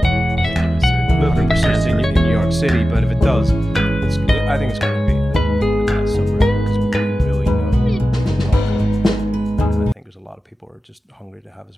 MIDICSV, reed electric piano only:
0, 0, Header, 1, 2, 480
1, 0, Start_track
1, 0, Tempo, 530504
1, 31, Time_signature, 4, 2, 24, 8
1, 8977, End_track
2, 0, Start_track
2, 0, Title_t, "Reed electric piano"
2, 0, Program_c, 0, 4
2, 0, Control_c, 0, 64, 127
2, 19, Note_on_c, 0, 56, 63
2, 29, Note_on_c, 0, 64, 58
2, 38, Note_on_c, 0, 73, 75
2, 40, Control_c, 0, 64, 0
2, 177, Control_c, 0, 64, 127
2, 622, Note_off_c, 0, 56, 0
2, 627, Note_off_c, 0, 64, 0
2, 632, Note_off_c, 0, 73, 0
2, 979, Note_on_c, 0, 56, 77
2, 991, Note_on_c, 0, 64, 63
2, 998, Note_on_c, 0, 70, 80
2, 1583, Note_off_c, 0, 56, 0
2, 1589, Note_off_c, 0, 64, 0
2, 1593, Note_off_c, 0, 70, 0
2, 1946, Note_on_c, 0, 56, 66
2, 1955, Note_on_c, 0, 64, 58
2, 1964, Note_on_c, 0, 73, 78
2, 2548, Note_off_c, 0, 56, 0
2, 2552, Note_off_c, 0, 64, 0
2, 2557, Note_off_c, 0, 73, 0
2, 2903, Note_on_c, 0, 56, 92
2, 2915, Note_on_c, 0, 64, 72
2, 2923, Note_on_c, 0, 73, 96
2, 3507, Note_off_c, 0, 56, 0
2, 3513, Note_off_c, 0, 64, 0
2, 3517, Note_off_c, 0, 73, 0
2, 3867, Note_on_c, 0, 56, 62
2, 3876, Note_on_c, 0, 63, 58
2, 3882, Note_on_c, 0, 71, 75
2, 3889, Control_c, 0, 64, 0
2, 4051, Control_c, 0, 64, 127
2, 4469, Note_off_c, 0, 56, 0
2, 4474, Note_off_c, 0, 63, 0
2, 4477, Note_off_c, 0, 71, 0
2, 4832, Note_on_c, 0, 56, 75
2, 4840, Note_on_c, 0, 63, 69
2, 4847, Note_on_c, 0, 71, 77
2, 5432, Note_off_c, 0, 56, 0
2, 5436, Note_off_c, 0, 63, 0
2, 5439, Note_off_c, 0, 71, 0
2, 5786, Note_on_c, 0, 56, 65
2, 5793, Note_on_c, 0, 63, 69
2, 5803, Note_on_c, 0, 70, 59
2, 5858, Note_off_c, 0, 70, 0
2, 5862, Note_on_c, 0, 71, 76
2, 6389, Note_off_c, 0, 56, 0
2, 6392, Note_off_c, 0, 63, 0
2, 6427, Note_off_c, 0, 71, 0
2, 6749, Note_on_c, 0, 56, 76
2, 6758, Note_on_c, 0, 63, 67
2, 6766, Note_on_c, 0, 71, 82
2, 7350, Note_off_c, 0, 56, 0
2, 7354, Note_off_c, 0, 63, 0
2, 7358, Note_off_c, 0, 71, 0
2, 7706, Note_on_c, 0, 56, 78
2, 7717, Note_on_c, 0, 63, 75
2, 7726, Note_on_c, 0, 71, 85
2, 7731, Control_c, 0, 64, 0
2, 7869, Control_c, 0, 64, 127
2, 8307, Note_off_c, 0, 56, 0
2, 8313, Note_off_c, 0, 63, 0
2, 8317, Note_off_c, 0, 71, 0
2, 8675, Note_on_c, 0, 56, 91
2, 8683, Note_on_c, 0, 63, 76
2, 8695, Note_on_c, 0, 68, 92
2, 8977, Note_off_c, 0, 56, 0
2, 8977, Note_off_c, 0, 63, 0
2, 8977, Note_off_c, 0, 68, 0
2, 8977, End_track
0, 0, End_of_file